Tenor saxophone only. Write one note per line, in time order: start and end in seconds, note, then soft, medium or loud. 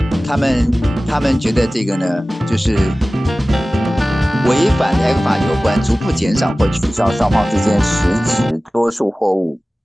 3.28 3.38 A#3 medium
3.53 3.96 C4 medium
4.01 4.49 D4 medium
4.48 4.98 C4 loud
4.96 5.07 G4 medium
5.08 5.98 G4 medium
7.09 7.20 A#3 medium
7.32 7.76 C4 medium
7.80 8.24 D4 loud
8.28 8.51 C4 medium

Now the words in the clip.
他们他们觉得这个呢，就是 违反 ECFA 有关逐步减少或取消双方之间实质多数货物